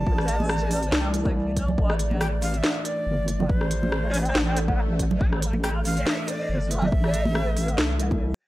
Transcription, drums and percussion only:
0.07 kick
0.18 cross-stick
0.28 closed hi-hat
0.40 high conga
0.49 cross-stick
0.71 open hi-hat
0.83 closed hi-hat
0.92 snare
1.14 closed hi-hat
1.25 kick, high conga
1.57 kick, closed hi-hat
1.68 low conga
1.78 kick
1.90 cross-stick
1.99 closed hi-hat
2.11 high conga
2.21 cross-stick
2.42 open hi-hat
2.54 closed hi-hat
2.64 snare
2.85 closed hi-hat
3.28 closed hi-hat
3.40 low conga
3.49 kick
3.61 cross-stick
3.71 closed hi-hat
3.83 high conga
3.92 cross-stick
4.14 open hi-hat
4.25 closed hi-hat
4.35 snare
4.57 closed hi-hat
4.68 kick, high conga
4.99 kick, closed hi-hat
5.11 low conga
5.21 kick
5.33 cross-stick
5.42 closed hi-hat
5.53 high conga
5.64 cross-stick
5.85 open hi-hat
5.97 closed hi-hat
6.07 snare
6.28 closed hi-hat
6.71 closed hi-hat
6.82 low conga
6.92 kick
7.04 cross-stick
7.14 closed hi-hat
7.25 high conga
7.35 cross-stick
7.57 open hi-hat
7.68 closed hi-hat
7.78 snare
7.99 closed hi-hat
8.11 kick, high conga

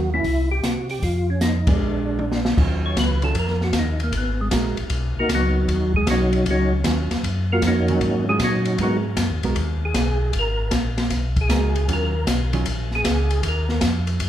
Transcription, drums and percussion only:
0.24 kick, open hi-hat
0.64 snare, closed hi-hat
0.89 open hi-hat
1.02 kick, open hi-hat
1.41 snare, closed hi-hat
1.67 kick, ride
2.19 high tom
2.32 snare
2.45 snare
2.58 kick, crash
2.96 kick, snare, hi-hat pedal, ride
3.22 ride
3.35 kick, ride
3.48 snare
3.61 snare
3.73 kick, snare, hi-hat pedal, ride
4.00 ride
4.12 kick, ride
4.51 kick, snare, hi-hat pedal, ride
4.77 ride
4.90 kick, ride
5.29 kick, snare, hi-hat pedal, ride
5.68 kick, ride
5.94 kick
6.07 kick, snare, hi-hat pedal, ride
6.33 ride
6.46 kick, ride
6.84 kick, snare, hi-hat pedal, ride
7.11 snare, ride
7.23 kick, ride
7.62 kick, snare, hi-hat pedal, ride
7.88 ride
8.01 kick, ride
8.40 kick, snare, hi-hat pedal, ride
8.65 ride
8.78 kick, ride
9.17 kick, snare, hi-hat pedal, ride
9.43 ride
9.56 kick, ride
9.94 kick, snare, hi-hat pedal, ride
10.33 kick, ride
10.71 kick, snare, hi-hat pedal, ride
10.98 snare, ride
11.10 kick, snare, ride
11.36 kick, ride
11.50 kick, snare, hi-hat pedal, ride
11.75 ride
11.88 kick, ride
12.27 kick, snare, hi-hat pedal, ride
12.53 ride
12.66 kick, ride
12.91 snare
13.04 kick, snare, hi-hat pedal, ride
13.30 ride
13.43 kick, ride
13.69 snare
13.81 kick, snare, hi-hat pedal, ride
14.07 ride
14.20 kick, ride

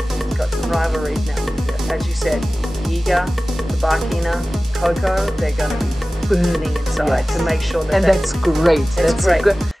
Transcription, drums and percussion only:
0.10 open hi-hat
0.21 cross-stick, closed hi-hat
0.31 kick, closed hi-hat, ride
0.42 closed hi-hat
0.52 open hi-hat
0.63 closed hi-hat
0.73 kick, closed hi-hat, ride
0.84 closed hi-hat
0.95 cross-stick, open hi-hat
1.05 closed hi-hat
1.16 kick, closed hi-hat, ride
1.26 closed hi-hat
1.37 open hi-hat
1.48 cross-stick, closed hi-hat
1.58 kick, closed hi-hat, ride
1.69 cross-stick, closed hi-hat
1.79 open hi-hat
1.90 cross-stick, closed hi-hat
2.00 kick, closed hi-hat, ride
2.11 closed hi-hat
2.21 open hi-hat
2.32 closed hi-hat
2.43 kick, closed hi-hat, ride
2.53 closed hi-hat
2.64 cross-stick, open hi-hat
2.75 closed hi-hat
2.85 kick, closed hi-hat, ride
2.96 closed hi-hat
3.06 open hi-hat
3.17 cross-stick, closed hi-hat
3.27 kick, closed hi-hat, ride
3.38 cross-stick, closed hi-hat
3.48 open hi-hat
3.59 cross-stick, closed hi-hat
3.69 kick, closed hi-hat, ride
3.80 closed hi-hat
3.91 open hi-hat
4.01 closed hi-hat
4.12 kick, closed hi-hat, ride
4.22 closed hi-hat
4.33 cross-stick, open hi-hat
4.43 closed hi-hat
4.54 kick, closed hi-hat, ride
4.65 closed hi-hat
4.75 open hi-hat
4.86 cross-stick, closed hi-hat
4.96 kick, closed hi-hat, ride
5.07 cross-stick, closed hi-hat
5.17 open hi-hat
5.28 cross-stick, closed hi-hat
5.38 kick, closed hi-hat, ride
5.49 closed hi-hat
5.59 open hi-hat
5.70 closed hi-hat
5.81 kick, closed hi-hat, ride
5.91 closed hi-hat
6.02 cross-stick, open hi-hat
6.12 closed hi-hat
6.23 kick, closed hi-hat, ride
6.34 closed hi-hat
6.44 open hi-hat
6.55 cross-stick, closed hi-hat
6.65 kick, closed hi-hat, ride
6.76 cross-stick, closed hi-hat
6.86 open hi-hat
6.97 cross-stick, closed hi-hat
7.07 kick, closed hi-hat, ride
7.18 closed hi-hat
7.28 open hi-hat
7.39 closed hi-hat
7.49 kick, closed hi-hat, ride
7.60 closed hi-hat
7.71 cross-stick, open hi-hat
7.81 closed hi-hat
7.92 kick, closed hi-hat, ride
8.03 closed hi-hat
8.13 open hi-hat
8.24 cross-stick, closed hi-hat
8.34 kick, closed hi-hat, ride
8.45 cross-stick, closed hi-hat
8.55 open hi-hat
8.66 cross-stick, closed hi-hat
8.76 kick, closed hi-hat, ride
8.87 closed hi-hat
8.97 open hi-hat
9.08 closed hi-hat
9.19 kick, closed hi-hat, ride
9.29 closed hi-hat
9.40 cross-stick, open hi-hat
9.50 closed hi-hat
9.61 kick, closed hi-hat, ride

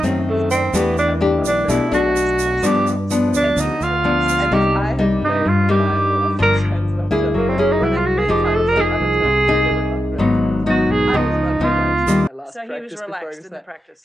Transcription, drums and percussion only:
0.03 shaker
0.51 shaker
0.74 shaker
0.98 shaker
1.45 shaker
1.69 shaker
1.93 shaker
2.16 shaker
2.39 shaker
2.63 shaker
2.87 shaker
3.11 shaker
3.34 shaker
3.57 shaker
3.81 shaker
4.28 shaker
12.08 shaker

